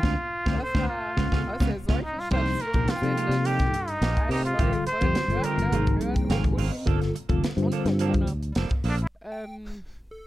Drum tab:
CC |----------------|x---------------|----------------|----------------|
HH |----------------|-xxxxxxxxxxxxxox|xxxxxxxxxxxxxxo-|xxxxxxxxxxxxxxox|
SD |o--o-o--oo-o-o--|-o--o--o-o--o---|----o-------o---|-o--o--o----o---|
BD |o--o-o--oo-o-o--|o--o-----o---o--|o--o-----o-o-o--|o--o-----o---o--|